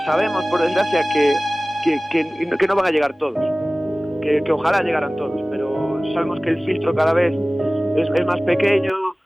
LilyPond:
<<
  \new Staff \with { instrumentName = "Violin" } { \time 6/8 \key gis \minor \tempo 4. = 42 gis''2~ gis''8 r8 | r2. | r2. | }
  \new Staff \with { instrumentName = "Grand piano" } { \time 6/8 \key gis \minor <gis,, b dis' dis''>2. | <dis' dis''>4. <fis' fis''>4 <e' e''>8~ | <e' e''>4. <dis' dis''>4 <cis' cis''>8 | }
  \new Staff \with { instrumentName = "Grand piano" } { \clef bass \time 6/8 \key gis \minor r2. | gis,,16 dis,16 gis16 b16 dis'16 b16 gis16 b16 dis'16 gis16 dis,16 gis16 | gis,,16 gis,16 gis16 gis,16 cis'16 gis16 gis,16 gis16 cis'16 gis16 gis,16 gis16 | }
>>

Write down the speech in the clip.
sabemos, por desgracia, que, que, que, que no van a llegar todos que, ojalá llegaran todos, pero sabemos que el filtro cada vez es, más pequeño,